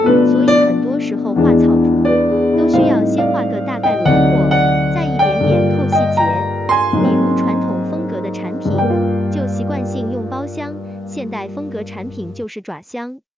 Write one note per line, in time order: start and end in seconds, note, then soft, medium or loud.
0.04 1.36 B2 medium
0.04 1.36 F3 medium
0.04 1.37 A3 soft
0.04 0.47 B4 medium
0.08 1.37 D4 medium
0.48 0.61 D5 loud
1.36 2.74 E2 medium
1.36 2.74 E3 medium
1.36 2.74 G#3 medium
1.36 2.75 D4 medium
2.05 2.48 B4 medium
2.05 2.70 D5 medium
2.30 2.65 G#4 medium
2.53 2.87 E4 soft
2.73 4.06 A2 medium
2.73 4.07 G3 soft
2.73 4.08 C4 soft
2.73 2.85 C5 medium
2.73 2.84 F5 medium
2.78 4.09 D#4 medium
3.18 3.81 D5 medium
3.18 3.87 F5 medium
3.83 4.05 D#5 medium
3.83 4.07 G5 medium
4.05 5.44 D2 medium
4.05 5.45 C3 medium
4.05 4.48 D5 medium
4.05 4.47 F#5 medium
4.09 5.46 F#3 medium
4.09 5.47 D#4 medium
4.51 5.17 D5 medium
4.51 5.17 F#5 loud
5.19 5.90 D5 medium
5.19 5.91 G5 loud
5.41 6.95 G2 medium
5.41 6.97 D3 soft
5.48 6.98 A#3 medium
5.48 7.00 F4 medium
5.92 6.17 D#5 medium
5.92 6.16 G5 medium
6.17 6.67 G5 medium
6.17 6.71 A#5 loud
6.69 7.81 G#5 medium
6.69 7.79 C6 loud
6.93 8.76 G#2 medium
6.93 8.77 F#3 medium
7.00 8.79 A#3 medium
7.04 8.81 C4 medium
8.65 12.27 G2 medium
8.73 12.35 G3 medium
8.78 12.44 A#3 medium
8.78 12.36 G5 medium
8.90 12.45 F4 medium